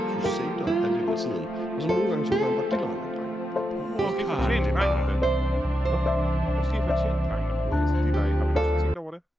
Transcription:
0.00 4.34 F3 medium
0.00 1.02 G3 medium
0.00 0.21 A#3 soft
0.00 1.02 A#3 medium
0.00 0.24 F4 soft
0.00 0.24 G4 soft
0.00 0.25 A4 medium
0.00 0.25 A#4 soft
0.24 1.04 F4 soft
0.24 1.03 G4 soft
0.24 0.63 G4 medium
0.24 1.04 A#4 soft
0.67 1.93 F4 medium
1.07 4.36 A3 medium
1.07 4.35 A3 medium
1.07 8.94 C4 medium
1.89 2.69 F4 soft
1.89 2.31 A4 medium
1.89 2.70 A4 soft
1.89 2.70 C5 soft
2.32 3.99 A4 medium
2.71 3.53 F4 soft
2.71 3.53 A4 soft
2.71 3.53 C5 medium
3.55 4.36 F4 soft
3.55 4.36 A4 soft
3.55 4.37 C5 soft
3.99 4.81 G4 medium
4.37 5.60 C2 loud
4.37 7.68 E3 medium
4.37 7.68 C4 medium
4.37 7.68 D4 medium
4.81 4.93 D5 medium
5.22 6.03 C5 soft
5.22 5.82 C5 medium
5.22 6.03 D5 soft
5.22 6.04 E5 soft
5.64 6.44 C2 medium
5.85 7.27 C5 medium
6.06 6.87 C5 soft
6.06 6.87 D5 soft
6.06 6.87 E5 medium
6.47 6.86 C2 medium
6.88 7.27 C2 medium
6.88 7.69 C5 soft
6.88 7.70 D5 soft
6.88 7.70 E5 soft
7.31 7.69 A1 medium
7.71 8.92 D2 loud
7.71 8.94 D3 medium
7.71 8.94 F3 medium
7.71 8.94 D4 medium
8.14 8.56 G4 medium
8.56 8.94 A4 medium
8.56 8.94 C5 soft
8.56 8.94 D5 soft
8.56 8.94 F5 soft

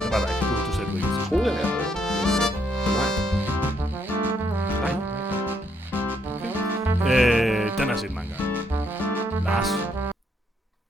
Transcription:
0.00 0.11 D5 loud
0.10 0.60 C2 medium
0.10 0.25 G3 medium
0.10 0.25 C5 loud
0.10 high conga soft
0.10 long guiro medium
0.26 0.44 F3 medium
0.26 0.42 A4 medium
0.40 0.91 E3 medium
0.40 0.63 C4 medium
0.40 0.63 E4 medium
0.40 0.91 G4 medium
0.40 0.63 G4 medium
0.40 high conga medium
0.40 short guiro medium
0.56 short guiro medium
0.71 0.97 G2 loud
0.71 high conga soft
0.71 long guiro medium
0.88 high conga medium
1.02 1.27 G2 medium
1.02 1.24 C4 medium
1.02 1.24 E4 medium
1.02 1.24 G4 loud
1.02 high conga medium
1.02 low conga medium
1.02 short guiro medium
1.18 short guiro medium
1.33 1.82 D2 medium
1.33 1.80 D3 medium
1.33 1.81 F4 medium
1.33 high conga soft
1.33 long guiro medium
1.64 1.85 D4 medium
1.64 1.85 F4 medium
1.64 1.86 A4 medium
1.64 high conga loud
1.64 short guiro medium
1.79 1.93 E3 medium
1.79 1.95 G4 medium
1.79 short guiro medium
1.94 2.19 A1 medium
1.94 2.25 F3 medium
1.94 2.26 A4 loud
1.94 high conga soft
1.94 long guiro medium
2.10 high conga medium
2.24 2.49 A1 medium
2.24 2.38 A3 loud
2.24 2.46 D4 medium
2.24 2.46 F4 medium
2.24 2.47 A4 medium
2.24 2.40 D5 loud
2.24 high conga medium
2.24 short guiro medium
2.39 2.46 A#3 medium
2.39 2.47 D5 loud
2.39 short guiro medium
2.54 3.05 C2 loud
2.54 3.58 G3 medium
2.54 3.59 C5 loud
2.54 high conga soft
2.54 long guiro medium
2.86 3.07 C4 medium
2.86 3.08 E4 medium
2.86 3.08 G4 medium
2.86 high conga loud
2.86 short guiro medium
3.01 short guiro medium
3.16 3.29 G2 medium
3.16 high conga medium
3.16 long guiro medium
3.32 3.46 G2 medium
3.32 high conga medium
3.47 3.61 E2 medium
3.47 3.69 C4 medium
3.47 3.69 E4 medium
3.47 3.69 G4 loud
3.47 low conga medium
3.47 short guiro medium
3.62 3.77 D2 medium
3.62 low conga loud
3.62 short guiro medium
3.77 3.91 D2 medium
3.77 3.85 D3 medium
3.77 long guiro medium
3.93 4.09 F3 medium
4.08 4.37 A3 loud
4.08 4.30 D4 medium
4.08 4.31 F4 medium
4.08 4.31 A4 medium
4.08 high conga medium
4.08 short guiro medium
4.23 high conga medium
4.23 short guiro medium
4.38 4.64 F2 medium
4.38 4.53 A3 medium
4.38 long guiro medium
4.52 4.84 G3 medium
4.69 4.94 D2 medium
4.69 4.91 D4 medium
4.69 4.91 F4 medium
4.69 4.91 A4 medium
4.69 high conga medium
4.69 short guiro medium
4.83 4.99 F3 medium
4.83 short guiro medium
4.98 5.13 C2 medium
4.98 5.61 G3 medium
4.98 long guiro medium
5.31 5.53 C4 medium
5.31 5.53 E4 medium
5.31 5.53 G4 medium
5.31 high conga medium
5.31 short guiro medium
5.47 high conga medium
5.47 short guiro medium
5.62 5.87 E2 medium
5.62 long guiro medium
5.92 6.18 C2 medium
5.92 6.14 C4 medium
5.92 6.14 E4 medium
5.92 6.14 G4 medium
5.92 high conga medium
5.92 short guiro medium
6.09 short guiro medium
6.24 6.36 D2 medium
6.24 6.38 D3 medium
6.24 long guiro medium
6.40 6.56 F3 medium
6.54 6.85 A3 loud
6.54 6.76 D4 medium
6.54 6.76 F4 medium
6.54 6.76 A4 medium
6.54 high conga medium
6.54 short guiro medium
6.70 short guiro medium
6.85 7.10 F2 medium
6.85 6.92 A3 loud
6.85 long guiro medium
7.00 7.29 G3 medium
7.16 7.41 D2 medium
7.16 7.37 D4 medium
7.16 7.38 F4 medium
7.16 7.38 A4 medium
7.16 high conga medium
7.16 short guiro medium
7.30 7.45 F3 medium
7.30 short guiro medium
7.46 7.59 A1 medium
7.46 8.04 G3 medium
7.46 long guiro medium
7.77 7.99 C#4 medium
7.77 7.99 E4 medium
7.77 7.99 A4 medium
7.77 high conga medium
7.77 short guiro medium
7.93 short guiro medium
8.08 8.33 C#2 medium
8.08 long guiro medium
8.39 8.63 A1 medium
8.39 8.60 C#4 medium
8.39 8.61 E4 medium
8.39 8.61 A4 medium
8.39 high conga medium
8.39 short guiro medium
8.55 short guiro medium
8.70 8.82 D2 medium
8.70 8.84 D3 medium
8.70 long guiro medium
8.86 9.02 F3 medium
8.99 9.15 A3 medium
8.99 9.21 D4 medium
8.99 9.22 F4 medium
8.99 9.22 A4 medium
8.99 high conga medium
8.99 short guiro medium
9.15 9.30 A3 medium
9.15 short guiro medium
9.30 9.56 F2 loud
9.30 9.39 A3 medium
9.30 long guiro medium
9.47 9.76 G3 medium
9.61 9.86 D2 medium
9.61 9.83 D4 medium
9.61 9.83 F4 medium
9.61 9.83 A4 medium
9.61 high conga medium
9.61 short guiro medium
9.77 9.92 F3 medium
9.77 short guiro medium
9.92 10.05 C2 medium
9.92 10.12 G3 medium
9.92 long guiro medium

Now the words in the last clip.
Det var der ikke. Du, du sagde, du ikke havde set Det troede jeg, jeg havde, men øh, nej. Nej, Ja. nej, nej. Okay. Øh, den har jeg set mange gange. Lars?